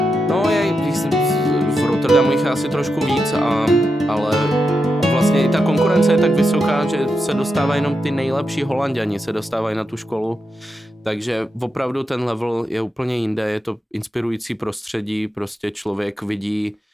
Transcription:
Already playing: A2 E3 A3 C#4 F#4
0.13 C#4
0.29 A3
0.44 E4
0.62 E3
0.78 C#4
0.95 A3
1.11 D3 F#4
1.29 A3
1.45 D4
1.61 A3
1.77 D4 A4
1.92 A3
2.09 D4 B4
2.25 A3
2.56 D4
2.71 A3
2.86 D4
3.01 D3 A4
3.09 G#4
3.17 A3 A4
3.35 D4
3.51 A3
3.67 D4 F4
3.83 A3
4.00 D4
4.17 A3
4.32 D3 A4
4.51 B3
4.68 F4
4.84 B3
5.03 E3 C#5
5.21 G#3
5.39 F4
5.57 G#3
5.77 E4 B4
5.96 G#3
6.18 F4
6.38 G#3
6.61 G#4
6.83 E4
7.08 F4
7.31 G#3
7.55 A2 E3 C#4 E4 A4

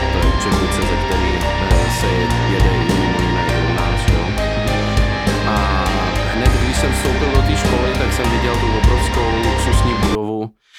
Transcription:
Already playing: C1 C2 G2 G3 A#3 C5
0.03 D4 A#5
0.08 C3 G3 A#3 A#5
0.17 A#5
0.21 C3 G3 A#3 D4 C6, muted distorted electric guitar stroke, kick, ride
0.36 C3 G3 A#3 D4
0.51 C1 G3 D6, snare, ride
0.66 C3 G3 A#3 D4
0.81 F1 C3 G3 A#3 D4 C5 A#5, ride
0.95 C3 G3 A#3 D4
1.10 C1 C2 G2 C3 G3 A#3 D4 A#5, ride
1.21 A#5
1.28 A#5
1.35 A#5
1.40 C1 C3 G3 A#3 D4 D5 A#5, ride
1.51 D4 A#5
1.56 C3 G3 A#3 A#5
1.69 A#1 A#2 F3 A#3 D4 F4 A#4 D5 A#5, kick, crash
1.79 A#5
1.88 A#5
1.96 A#1 A#3 A#5
2.00 D4 F4 A#4 C5, ride
2.04 A#5
2.12 F4 A#4 A#5
2.16 A#3 D4
2.21 A#5
2.29 A#1 A#2 F3 A#3 D4 F4 A#4 A#5, ride
2.38 A#5
2.44 A#3 D4 F4 A#4 A#5
2.53 A#5
2.59 A#1 A#3 D4 F4 A#4 A#5, muted distorted electric guitar stroke, kick, ride
2.67 A#5
2.74 A#3 D4 F4 A#4 A#5
2.82 A#5
2.89 A#1 D4 A#5, snare, ride
2.98 A#5
3.04 A#3 D4 F4 A#4 A#5
3.14 A#5
3.18 A#1 A#3 D4 F4 A#4 A#5, ride
3.29 A#4 A#5
3.34 A#3 D4 F4
3.38 A#5
3.48 A#1 A#2 F3 A#3 D4 F4 A#4 D5 G5, ride
3.56 G5
3.62 G5
3.70 G5
3.77 G1 A#3 D4 F4 A#4 G5, ride
3.86 G5
3.92 A#3 D4 F4 A#4 G5
4.00 G5
4.07 G#1 G#2 D#3 G#3 C4 D#4 G#4 G5, kick, ride
4.37 G#1 G#3 C4 D#4 G#4 D#5, ride
4.51 G#3 C4 D#4 G#4
4.66 G#1 G#2 D#3 G#3 C4 D#4 G#4 C5 D5, ride
4.82 G#3 C4 D#4 G#4
4.96 G#3 C4 D#4 G#4 D5, muted distorted electric guitar stroke, kick, ride
5.11 G#3 C4 D#4 G#4
5.26 G#1 C4 C5, snare, ride
5.35 C5
5.41 G#3 C4 D#4 G#4 C5
5.49 C5
5.55 C2 G#3 C4 D#4 G#4 C5, snare, ride
5.65 C5
5.71 G#3 C4 D#4 G#4 C5
5.80 C5
5.86 G#1 G#2 D#3 G#3 C4 D#4 G#4 C5 G5, ride
5.93 C5 G5
6.00 C5 G5
6.08 C5 G5
6.14 G#1 G#3 C4 D#4 D5 G5, ride
6.19 G#4
6.23 G5
6.30 G#3 C4 D#4 G#4 G5
6.38 G5
6.45 C1 C2 G2 C3 G3 A#3 D4 A#4 C5 G5 C6 D#6, kick, crash
6.54 G5
6.61 G5
6.68 G5
6.74 C1 C3 G3 A#3 D4 D5 G5, ride
6.84 G5
6.89 C3 G3 A#3 D4 G5
7.00 G5
7.04 C1 C2 G2 C3 G3 A#3 D4 G5, ride
7.16 D4 G5
7.20 C3 G3 A#3 G5
7.31 C3 G5
7.35 C1 G3 A#3 D4 F5, muted distorted electric guitar stroke, kick, ride
7.48 C3 G3 A#3 D4
7.64 C1 G3 D#5, snare, ride
7.78 C3 G3 A#3 D4
7.94 C1 C3 G3 A#3 D4 G5, ride
8.08 C3 G3 A#3 D4
8.23 C2 G2 C3 G3 A#3 D4 A#5 D#6, ride
8.31 A#5
8.39 A#5
8.46 A#5
8.53 G1 C3 G3 A#3 D4 A#5, ride
8.61 A#5
8.67 C3 G3 A#3 D4 A#5
8.76 A#5
8.83 C1 C2 G2 C3 G3 A#3 D4 A#5, kick, ride
8.92 A#5
8.98 A#5
9.07 A#5
9.12 C1 C3 G3 A#3 D4 A#5 D#6, ride
9.21 A#5
9.27 C3 G3 A#3 D4 A#5
9.38 A#5
9.42 C1 C2 G2 C3 G3 A#3 D4 C5 A#5, ride
9.53 D4 A#5
9.58 C3 G3 A#3 A#5
9.67 A#5
9.72 C3 G3 A#3 D4 C6, muted distorted electric guitar stroke, kick, ride
9.86 C3 G3 A#3 D4
10.01 C1 G3 D6, snare, ride

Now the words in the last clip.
To je učebnice, ze který eh, se jede i mimo jiné i u nás, že jo. Hmm. A hned, když jsem vstoupil do té školy, tak jsem viděl tu obrovskou luxusní budovu